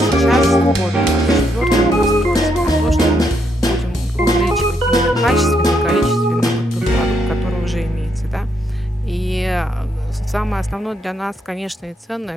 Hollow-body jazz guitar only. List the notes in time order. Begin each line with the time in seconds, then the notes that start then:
0.30 D#3 A#3 C#4 G4
0.94 D#3 A#3 C#4 G4
1.28 D#3 G#3 C#4
1.71 D#3 G#3 C#4
2.98 D#3 G#3 C#4 F4
5.27 D#3 G#3 C#4 F4
5.87 D#3 G#3 C#4 F4
6.81 F#3
6.88 A#3
6.94 C4